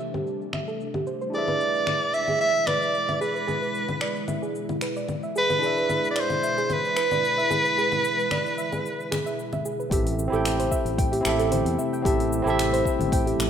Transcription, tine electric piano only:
0, 0, Header, 1, 2, 480
1, 0, Start_track
1, 0, Key_signature, 0, "minor"
1, 0, Tempo, 535714
1, 1198, Time_signature, 4, 2, 24, 8
1, 12092, End_track
2, 0, Start_track
2, 0, Title_t, "Tine electric piano"
2, 0, Program_c, 0, 4
2, 0, Control_c, 0, 64, 127
2, 0, Note_on_c, 0, 60, 57
2, 0, Note_on_c, 0, 64, 59
2, 0, Note_on_c, 0, 67, 55
2, 0, Note_on_c, 0, 69, 55
2, 0, Note_on_c, 0, 76, 67
2, 1151, Note_off_c, 0, 60, 0
2, 1160, Note_off_c, 0, 64, 0
2, 1165, Note_on_c, 0, 62, 58
2, 1169, Note_off_c, 0, 67, 0
2, 1176, Note_off_c, 0, 69, 0
2, 1183, Note_on_c, 0, 64, 53
2, 1186, Note_off_c, 0, 76, 0
2, 1200, Note_on_c, 0, 68, 55
2, 1211, Control_c, 0, 64, 0
2, 1220, Note_on_c, 0, 71, 54
2, 1237, Note_on_c, 0, 76, 66
2, 1383, Control_c, 0, 64, 127
2, 4994, Note_off_c, 0, 62, 0
2, 5003, Note_off_c, 0, 64, 0
2, 5006, Note_on_c, 0, 62, 61
2, 5012, Note_off_c, 0, 68, 0
2, 5021, Note_on_c, 0, 64, 54
2, 5022, Note_off_c, 0, 71, 0
2, 5031, Note_off_c, 0, 76, 0
2, 5037, Note_on_c, 0, 68, 54
2, 5056, Note_on_c, 0, 74, 60
2, 5074, Note_on_c, 0, 76, 72
2, 8835, Note_off_c, 0, 62, 0
2, 8842, Note_off_c, 0, 64, 0
2, 8851, Note_off_c, 0, 68, 0
2, 8860, Note_off_c, 0, 74, 0
2, 8869, Note_off_c, 0, 76, 0
2, 8869, Note_on_c, 0, 60, 65
2, 8878, Note_on_c, 0, 64, 59
2, 8885, Note_on_c, 0, 67, 58
2, 8889, Control_c, 0, 64, 0
2, 8894, Note_on_c, 0, 69, 60
2, 8901, Note_on_c, 0, 76, 71
2, 9033, Control_c, 0, 64, 127
2, 9199, Note_off_c, 0, 60, 0
2, 9210, Note_on_c, 0, 60, 86
2, 9215, Note_off_c, 0, 64, 0
2, 9219, Note_off_c, 0, 67, 0
2, 9223, Note_off_c, 0, 69, 0
2, 9227, Note_off_c, 0, 76, 0
2, 9230, Note_on_c, 0, 64, 84
2, 9247, Note_on_c, 0, 67, 81
2, 9262, Note_on_c, 0, 69, 77
2, 9280, Note_on_c, 0, 79, 94
2, 10033, Note_off_c, 0, 60, 0
2, 10042, Note_on_c, 0, 60, 84
2, 10043, Note_off_c, 0, 64, 0
2, 10052, Note_off_c, 0, 67, 0
2, 10059, Note_off_c, 0, 69, 0
2, 10060, Note_on_c, 0, 64, 72
2, 10068, Note_off_c, 0, 79, 0
2, 10078, Note_on_c, 0, 67, 73
2, 10095, Note_on_c, 0, 69, 78
2, 10114, Note_on_c, 0, 76, 94
2, 10753, Note_off_c, 0, 60, 0
2, 10762, Note_off_c, 0, 64, 0
2, 10771, Note_off_c, 0, 67, 0
2, 10774, Note_on_c, 0, 60, 78
2, 10779, Note_off_c, 0, 69, 0
2, 10786, Note_on_c, 0, 64, 72
2, 10789, Note_off_c, 0, 76, 0
2, 10797, Note_on_c, 0, 67, 71
2, 10802, Note_on_c, 0, 69, 75
2, 10812, Note_on_c, 0, 76, 82
2, 11119, Note_off_c, 0, 60, 0
2, 11129, Note_off_c, 0, 64, 0
2, 11129, Note_on_c, 0, 60, 93
2, 11135, Note_off_c, 0, 67, 0
2, 11137, Note_off_c, 0, 69, 0
2, 11142, Note_off_c, 0, 76, 0
2, 11145, Note_on_c, 0, 64, 89
2, 11163, Note_on_c, 0, 67, 84
2, 11180, Note_on_c, 0, 69, 85
2, 11200, Note_on_c, 0, 76, 110
2, 12092, Note_off_c, 0, 60, 0
2, 12092, Note_off_c, 0, 64, 0
2, 12092, Note_off_c, 0, 67, 0
2, 12092, Note_off_c, 0, 69, 0
2, 12092, Note_off_c, 0, 76, 0
2, 12092, End_track
0, 0, End_of_file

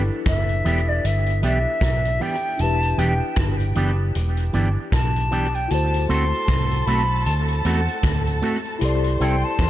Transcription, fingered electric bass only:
0, 0, Header, 1, 2, 480
1, 0, Start_track
1, 0, Key_signature, 1, "major"
1, 0, Tempo, 777202
1, 1601, Time_signature, 4, 2, 24, 8
1, 5989, End_track
2, 0, Start_track
2, 0, Title_t, "Fingered electric bass"
2, 0, Program_c, 0, 33
2, 163, Note_on_c, 0, 30, 91
2, 390, Note_off_c, 0, 30, 0
2, 406, Note_on_c, 0, 28, 100
2, 631, Note_off_c, 0, 28, 0
2, 646, Note_on_c, 0, 31, 88
2, 872, Note_off_c, 0, 31, 0
2, 884, Note_on_c, 0, 35, 87
2, 1018, Note_off_c, 0, 35, 0
2, 1121, Note_on_c, 0, 35, 82
2, 1349, Note_off_c, 0, 35, 0
2, 1603, Note_on_c, 0, 28, 104
2, 1830, Note_off_c, 0, 28, 0
2, 1843, Note_on_c, 0, 28, 107
2, 1977, Note_off_c, 0, 28, 0
2, 2082, Note_on_c, 0, 31, 93
2, 2310, Note_off_c, 0, 31, 0
2, 2327, Note_on_c, 0, 30, 104
2, 2552, Note_off_c, 0, 30, 0
2, 2568, Note_on_c, 0, 28, 102
2, 2793, Note_off_c, 0, 28, 0
2, 2806, Note_on_c, 0, 31, 91
2, 2939, Note_off_c, 0, 31, 0
2, 3042, Note_on_c, 0, 35, 84
2, 3498, Note_off_c, 0, 35, 0
2, 3527, Note_on_c, 0, 38, 91
2, 3753, Note_off_c, 0, 38, 0
2, 3767, Note_on_c, 0, 38, 100
2, 3900, Note_off_c, 0, 38, 0
2, 4006, Note_on_c, 0, 36, 105
2, 4232, Note_off_c, 0, 36, 0
2, 4244, Note_on_c, 0, 35, 107
2, 4471, Note_off_c, 0, 35, 0
2, 4485, Note_on_c, 0, 38, 106
2, 4711, Note_off_c, 0, 38, 0
2, 4726, Note_on_c, 0, 40, 100
2, 4859, Note_off_c, 0, 40, 0
2, 4964, Note_on_c, 0, 38, 83
2, 5191, Note_off_c, 0, 38, 0
2, 5445, Note_on_c, 0, 36, 98
2, 5671, Note_off_c, 0, 36, 0
2, 5685, Note_on_c, 0, 36, 107
2, 5818, Note_off_c, 0, 36, 0
2, 5924, Note_on_c, 0, 40, 94
2, 5989, Note_off_c, 0, 40, 0
2, 5989, End_track
0, 0, End_of_file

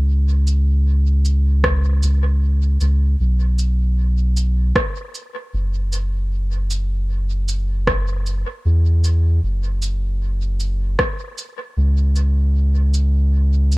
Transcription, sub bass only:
0, 0, Header, 1, 2, 480
1, 0, Start_track
1, 0, Tempo, 779221
1, 51, Time_signature, 4, 2, 24, 8
1, 8483, End_track
2, 0, Start_track
2, 0, Title_t, "Sub bass"
2, 0, Program_c, 0, 38
2, 0, Note_on_c, 0, 37, 96
2, 1245, Note_off_c, 0, 37, 0
2, 1249, Note_on_c, 0, 37, 86
2, 1710, Note_off_c, 0, 37, 0
2, 1729, Note_on_c, 0, 37, 94
2, 1944, Note_off_c, 0, 37, 0
2, 1970, Note_on_c, 0, 35, 101
2, 2910, Note_off_c, 0, 35, 0
2, 3409, Note_on_c, 0, 30, 95
2, 5199, Note_off_c, 0, 30, 0
2, 5329, Note_on_c, 0, 40, 101
2, 5790, Note_off_c, 0, 40, 0
2, 5810, Note_on_c, 0, 30, 99
2, 6750, Note_off_c, 0, 30, 0
2, 7250, Note_on_c, 0, 37, 94
2, 8483, Note_off_c, 0, 37, 0
2, 8483, End_track
0, 0, End_of_file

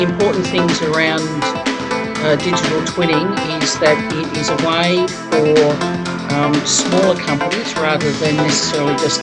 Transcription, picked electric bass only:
0, 0, Header, 1, 2, 480
1, 0, Start_track
1, 0, Key_signature, 0, "minor"
1, 0, Tempo, 487805
1, 198, Time_signature, 4, 2, 24, 8
1, 9067, End_track
2, 0, Start_track
2, 0, Title_t, "Picked electric bass"
2, 0, Program_c, 0, 34
2, 198, Note_on_c, 0, 33, 97
2, 733, Note_off_c, 0, 33, 0
2, 808, Note_on_c, 0, 40, 80
2, 878, Note_off_c, 0, 40, 0
2, 1767, Note_on_c, 0, 28, 96
2, 1838, Note_off_c, 0, 28, 0
2, 1877, Note_on_c, 0, 33, 78
2, 1961, Note_off_c, 0, 33, 0
2, 2119, Note_on_c, 0, 33, 100
2, 2654, Note_off_c, 0, 33, 0
2, 2728, Note_on_c, 0, 40, 83
2, 2798, Note_off_c, 0, 40, 0
2, 3687, Note_on_c, 0, 28, 95
2, 3758, Note_off_c, 0, 28, 0
2, 3797, Note_on_c, 0, 33, 79
2, 3881, Note_off_c, 0, 33, 0
2, 4036, Note_on_c, 0, 29, 102
2, 4573, Note_off_c, 0, 29, 0
2, 4647, Note_on_c, 0, 36, 81
2, 4718, Note_off_c, 0, 36, 0
2, 5609, Note_on_c, 0, 36, 97
2, 5679, Note_off_c, 0, 36, 0
2, 5718, Note_on_c, 0, 29, 77
2, 5801, Note_off_c, 0, 29, 0
2, 5959, Note_on_c, 0, 29, 107
2, 6494, Note_off_c, 0, 29, 0
2, 6568, Note_on_c, 0, 36, 80
2, 6638, Note_off_c, 0, 36, 0
2, 7637, Note_on_c, 0, 29, 83
2, 7721, Note_off_c, 0, 29, 0
2, 7878, Note_on_c, 0, 33, 106
2, 8413, Note_off_c, 0, 33, 0
2, 8490, Note_on_c, 0, 40, 83
2, 8559, Note_off_c, 0, 40, 0
2, 9067, End_track
0, 0, End_of_file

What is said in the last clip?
important things around uh, digital twinning is that it is a way for um, smaller companies rather than necessarily just